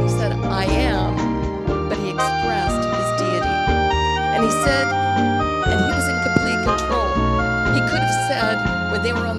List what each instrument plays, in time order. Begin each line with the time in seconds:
Already playing: upright bass A#1, nylon-string guitar A#2 F3 G#3 D4, grand piano F4 G#4 C5 D5, violin section A#4 F5 G#5 D6
0.17 closed hi-hat, shaker
0.43 nylon-string guitar G3 A#3 D#4, grand piano F5, kick, closed hi-hat, shaker
0.67 upright bass C2, nylon-string guitar C3, grand piano D#4 G4 A#4 G5, violin section A#4 G5 C6, kick, cross-stick, closed hi-hat, shaker
0.72 grand piano D5
0.93 upright bass A#1, grand piano G#5, closed hi-hat, shaker
1.17 upright bass C2, nylon-string guitar G3 A#3 D#4, grand piano A#5, cross-stick, closed hi-hat, shaker
1.42 upright bass D2, kick, closed hi-hat, shaker
1.65 upright bass D#2, nylon-string guitar D#3 G3 D4 F4, grand piano F4 G4 A#4, violin section F5 G5 D6 F6, kick, closed hi-hat
1.72 grand piano D6
1.93 upright bass D#2, cross-stick, closed hi-hat
2.18 harmonica C5 D#5 G5, closed hi-hat
2.42 nylon-string guitar G3 F4, kick, closed hi-hat
2.67 upright bass A#1, nylon-string guitar A#2, harmonica D#5, kick, closed hi-hat
2.92 cross-stick, closed hi-hat
3.17 nylon-string guitar G3 D4 F4, closed hi-hat
3.42 upright bass D#2, harmonica G5, kick, closed hi-hat
3.66 upright bass D#2, nylon-string guitar D#3 A#3 D4 G4, grand piano G4 A#4 D5, violin section C5 A#5 D6, kick, cross-stick, closed hi-hat
3.92 upright bass D#2, harmonica A#5, closed hi-hat
4.17 harmonica G5, closed hi-hat
4.41 nylon-string guitar A#3 D4 G4, harmonica D#5, kick, closed hi-hat
4.65 upright bass G2, nylon-string guitar D#3, harmonica F5, kick, cross-stick, closed hi-hat
4.91 harmonica G5, closed hi-hat
5.16 nylon-string guitar A#3 D4 G4, cross-stick, closed hi-hat
5.41 upright bass D#2, harmonica D#5, kick, closed hi-hat
5.63 upright bass F2, nylon-string guitar F3 A3, grand piano F#4 A4 C5, violin section F#4 A4 F5 F6, harmonica F#5, kick, closed hi-hat
5.67 nylon-string guitar D#4 F#4, grand piano D#5
5.90 upright bass F2, harmonica F5, cross-stick, closed hi-hat
6.16 closed hi-hat
6.41 nylon-string guitar A3 D#4 F#4, kick, closed hi-hat
6.66 upright bass C2, nylon-string guitar C3, harmonica G#4 C5 D#5, kick, closed hi-hat
6.91 harmonica C#5, cross-stick, closed hi-hat
7.15 upright bass B1, nylon-string guitar A3 C#4 D#4, grand piano F#4 A4 C#5 D#5, violin section C#5 B5, closed hi-hat
7.40 upright bass B1, harmonica F5, kick, closed hi-hat
7.63 upright bass A#1, nylon-string guitar A#2 G#3 C4 D#4, grand piano F4 G#4 C5, violin section G#4 C5 A#5, kick, cross-stick, closed hi-hat
7.70 grand piano D#5
7.90 upright bass A#1, harmonica G5, closed hi-hat
8.16 closed hi-hat
8.40 nylon-string guitar G#3 C4 D#4, harmonica F5, kick, closed hi-hat
8.65 upright bass F2, nylon-string guitar F3, kick, cross-stick, closed hi-hat
8.90 closed hi-hat
9.15 nylon-string guitar G#3 C4 D#4, cross-stick, closed hi-hat